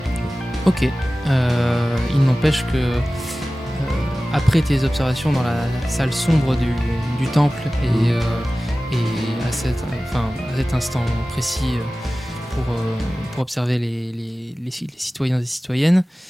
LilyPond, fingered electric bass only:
\new Staff \with { instrumentName = "Fingered electric bass" } { \clef bass \time 4/4 \key f \major \tempo 4 = 125 bes,,8 r8 bes,,8 bes,,8 g,,8 f,,8 f,8 a,,8 | bes,,8 bes,,8 bes,,8 f,,8 f,,8 d,8 d,8 c,8 | bes,,8 bes,,8 bes,,8 a,,8 g,,8 f,,8 f,8 b,,8 | bes,,8 bes,,8 bes,,8 f,,8 f,,8 d,8 d,8 a,,8 |
bes,,8 bes,,8 bes,,8 bes,,8 c,8 bes,,8 bes,8 c,8 | f,,8 f,,8 f,,8 d,8 f,,8 f,,8 f,,4 | a,,8 a,,8 a,,8 a,,8 a,,8 a,,8 a,,4 | }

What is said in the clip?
tout cas. Ok. Il n'empêche que euh, après tes observations dans la salle sombre du, du temple et, Mhm. euh, et à, cet, enfin, à cet instant précis euh, pour, pour observer les, les, les ci- les citoyens et citoyennes,